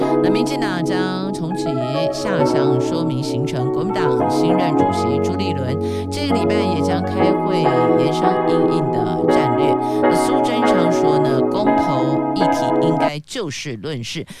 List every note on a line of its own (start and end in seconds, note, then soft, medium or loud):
0.00 0.88 C#3 medium
0.00 0.88 B3 medium
0.00 0.88 D#4 medium
0.00 0.88 E4 medium
0.00 0.15 F#4 medium
0.00 0.88 G#4 medium
1.51 1.65 G#5 medium
1.66 1.80 E5 medium
1.81 1.95 D#5 medium
1.94 2.23 C#5 medium
2.25 2.53 B4 medium
2.38 3.26 B2 medium
2.38 3.27 C#4 medium
2.38 2.47 D4 medium
2.38 3.27 F#4 medium
2.38 3.27 A4 medium
2.46 3.30 D#4 medium
3.59 3.88 F#4 medium
3.90 4.04 A4 medium
4.05 4.33 B4 medium
4.19 4.43 C#3 medium
4.19 4.43 B3 medium
4.19 4.44 D#4 medium
4.19 4.44 F4 medium
4.19 4.44 G#4 medium
4.49 4.71 C#3 medium
4.49 4.71 B3 medium
4.49 4.71 D#4 medium
4.49 4.72 F4 medium
4.49 4.72 G#4 medium
4.79 5.66 F#2 medium
4.79 5.66 A#3 medium
4.79 5.66 C#4 medium
4.79 5.66 E4 medium
4.79 5.66 G#4 medium
6.29 6.73 F#2 medium
6.29 6.73 A#3 medium
6.29 6.73 C#4 medium
6.29 6.73 E4 medium
6.29 6.73 G#4 medium
6.60 6.88 C#5 medium
6.90 7.03 F#5 medium
7.04 7.32 C#5 medium
7.19 7.52 E3 medium
7.19 7.52 B3 medium
7.19 7.52 D#4 medium
7.19 7.52 F#4 medium
7.19 7.52 G#4 medium
7.64 8.07 E3 medium
7.64 8.07 B3 medium
7.64 8.07 D#4 medium
7.64 8.07 F#4 medium
7.64 8.08 G#4 medium
8.23 9.10 E3 medium
8.23 9.10 B3 medium
8.23 9.10 D#4 medium
8.23 9.10 F#4 medium
8.23 8.30 G4 medium
8.30 9.13 G#4 medium
9.28 9.87 B2 medium
9.28 9.87 C#4 medium
9.28 9.88 D#4 medium
9.28 9.87 F#4 medium
9.28 9.88 G#4 loud
10.02 10.45 B2 medium
10.02 10.46 C#4 medium
10.02 10.46 D#4 medium
10.02 10.46 F#4 medium
10.02 10.46 G#4 loud
10.61 11.48 B2 medium
10.61 11.48 C#4 medium
10.61 11.48 D#4 medium
10.61 11.48 F#4 medium
10.61 11.49 G#4 loud
11.66 12.26 C#3 medium
11.66 12.26 B3 medium
11.66 12.26 D#4 medium
11.66 12.26 E4 medium
11.66 12.26 G#4 medium
12.40 12.83 C#3 medium
12.40 12.84 B3 medium
12.40 12.84 D#4 medium
12.40 12.84 E4 medium
12.40 12.84 G#4 medium
12.99 13.09 C#3 medium
12.99 13.09 B3 medium
12.99 13.09 D#4 medium
12.99 13.09 E4 medium
12.99 13.09 G#4 medium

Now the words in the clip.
那民进党将重启下乡说明行程，国民党新任主席朱立伦这个礼拜也将开会研商因应的。战略。那苏贞昌说呢，公投议题应该就事论事。